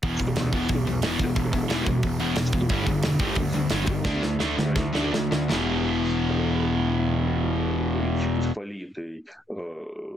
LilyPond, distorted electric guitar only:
\new Staff \with { instrumentName = "Distorted electric guitar" } { \clef bass \time 4/4 \key e \minor \tempo 4 = 173 <e, b, e>8 <e, b,>8 <e, b,>8 <e, b, e>8 <e, b,>8 <e, b,>8 <e, b, e>8 <e, b,>8 | <e, b,>8 <e, b,>8 <e, b, e>8 <e, b,>8 <e, b,>8 <e, b, e>8 <e, b,>8 <e, b,>8 | <g, d g>8 <g, d>8 <g, d>8 <g, d g>8 <g, d>8 <g, d>8 <g, d g>8 <g, d>8 | <d a d'>8 <d a>8 <d a d'>8 <d a>8 <d a>8 <d a d'>8 <d a>8 <d a>8 |
<e, b, e>1~ | <e, b, e>1 | }